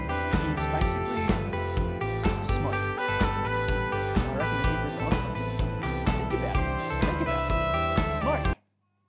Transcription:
Already playing: E3 C4 D4 E4
0.08 E2 G3 D4 G4 B4 B6, open hi-hat
0.32 D2 E3 G3 D4 G4 A4, kick, snare, clap, closed hi-hat
0.57 D2 G3 D4 G4 A4 A6, open hi-hat
0.81 F1 F3 A3 C4 F4 G4 A4 A6, kick, closed hi-hat
1.05 A3 C4 G4, open hi-hat
1.17 F1 A4
1.29 G1 F3 A3 C4 G4 B4, kick, snare, clap, closed hi-hat
1.53 F1 A3 C4 G4 B4, open hi-hat
1.77 F3 A3 C4 G4, kick, closed hi-hat
2.01 A1 A3 C4 G4, open hi-hat
2.25 G1 F3 A3 C4 G4 A4, kick, snare, clap, closed hi-hat
2.49 G1 B3 D4 G4 A4, kick, open hi-hat
2.72 G3 B3 D4 G4 A4 G6, closed hi-hat
2.97 B3 D4 A4 B4 B6, open hi-hat
3.08 G1 A4
3.20 G1 G3 B3 D4 A4 B4 A6, kick, snare, clap, closed hi-hat
3.45 A1 B3 D4 A4 B4 B6, open hi-hat
3.68 G3 B3 D4 A4, kick, closed hi-hat
3.92 G1 B3 D4 G4 A4, open hi-hat
4.15 B1 G3 B3 D4 A4, kick, snare, clap, closed hi-hat
4.40 A1 B3 D4 G4 A4 B4 B6, open hi-hat
4.64 A1 A2 E3 B3 C4 E4 G4 A4 B4, kick, closed hi-hat
4.88 B3 C4 E4, open hi-hat
5.00 A1 A4
5.11 B1 E3 B3 C4 E4 B4, kick, snare, clap, closed hi-hat
5.35 A1 B3 C4 E4 B4, open hi-hat
5.59 A2 E3 B3 C4 E4, kick, closed hi-hat
5.83 C2 B3 C4 E4 G4, clap, open hi-hat
6.06 B1 E3 B3 C4 E4 A4, kick, snare, clap, closed hi-hat
6.30 B1 B3 C4 E4 G4, open hi-hat
6.55 C2 C3 E3 G3 D4 E4 G4 C5 C7, kick, closed hi-hat
6.78 G3 D4 E4, open hi-hat
6.90 C2 A4
7.02 D2 E3 G3 D4 E4 B4, kick, snare, clap, closed hi-hat
7.26 C2 G3 D4 E4 B4 E5 E7, open hi-hat
7.50 C3 E3 G3 D4 E4 E5 E7, kick, closed hi-hat
7.73 E2 G3 D4 E4 G4, open hi-hat
7.97 D2 E3 G3 D4 E4 A4, kick, snare, clap, closed hi-hat
8.21 D2 G3 D4 E4 G4 D5 D7, open hi-hat
8.44 F1 F3 A3 C4 F4 G4 A4 C5 C7, kick, closed hi-hat

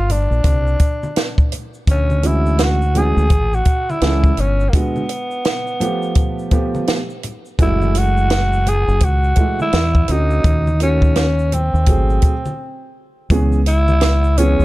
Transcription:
Already playing: G1 F4
0.10 D4, closed hi-hat, low conga, shaker
0.31 A#1, shaker
0.44 C2, kick, closed hi-hat, high conga, shaker
0.67 shaker
0.79 kick, closed hi-hat, shaker
1.03 high conga, shaker
1.16 snare, closed hi-hat, shaker
1.38 kick, shaker
1.52 closed hi-hat, low conga, shaker
1.74 shaker
1.87 D2 C#4, kick, closed hi-hat, shaker
2.10 high conga, shaker
2.23 E3 G#3 C#4 E4 F#4, closed hi-hat, shaker
2.46 shaker
2.59 snare, closed hi-hat, shaker
2.63 F#4
2.82 shaker
2.95 E3 G#3 C#4 F#4 G#4, closed hi-hat, low conga, shaker
3.17 D2, shaker
3.30 A1, kick, closed hi-hat, high conga, shaker
3.53 F#4, shaker
3.65 kick, closed hi-hat, shaker
3.90 E4, high conga, shaker
4.01 C#2 E3 G#3 C#4 A4, snare, closed hi-hat, shaker
4.24 kick, shaker
4.37 G1 C#4, closed hi-hat, low conga, shaker
4.60 shaker
4.69 A#3
4.73 D3 G#3 B3 F#4, kick, closed hi-hat, shaker
4.96 high conga, shaker
5.09 closed hi-hat, shaker
5.31 shaker
5.45 snare, closed hi-hat, shaker
5.67 shaker
5.80 F3 A3 B3 G4, closed hi-hat, low conga, shaker
6.02 shaker
6.15 kick, closed hi-hat, high conga, shaker
6.39 shaker
6.51 F3 A3 B3 G4, kick, closed hi-hat, shaker
6.75 high conga, shaker
6.87 snare, closed hi-hat, shaker
7.10 shaker
7.23 closed hi-hat, low conga, shaker
7.45 shaker
7.59 F#1 E3 G#3 A3 E4 F#4, kick, closed hi-hat, shaker
7.82 high conga, shaker
7.95 F#4, closed hi-hat, shaker
8.17 shaker
8.30 snare, closed hi-hat, shaker
8.53 shaker
8.66 G#4, closed hi-hat, low conga, shaker
8.88 F#1, shaker
9.00 C#2 F#4, kick, closed hi-hat, high conga, shaker
9.24 shaker
9.36 E3 G#3 A3 E4, kick, closed hi-hat, shaker
9.60 E4, high conga, shaker
9.73 E2, snare, closed hi-hat, shaker
9.94 kick, shaker
10.08 D2 A3 C#4 D#4 F#4, closed hi-hat, low conga, shaker
10.30 shaker
10.44 D#2, kick, closed hi-hat, shaker
10.67 high conga, shaker
10.80 D#3 A3 C#4 F#4, closed hi-hat, shaker
11.02 kick, shaker
11.15 snare, closed hi-hat, shaker
11.39 shaker
11.52 C4, closed hi-hat, low conga, shaker
11.74 D#2, shaker
11.86 G#1 F#3 A3 C4 G#4, kick, closed hi-hat, high conga, shaker
12.10 shaker
12.22 kick, closed hi-hat, shaker
12.46 high conga, shaker
13.30 C#2 E3 B3 C#4 G#4, kick, closed hi-hat, shaker
13.52 shaker
13.66 E4, closed hi-hat, shaker
13.88 high conga, shaker
14.01 snare, closed hi-hat, shaker
14.24 shaker
14.38 E3 B3 C#4 G#4, closed hi-hat, low conga, shaker
14.59 C#2, shaker

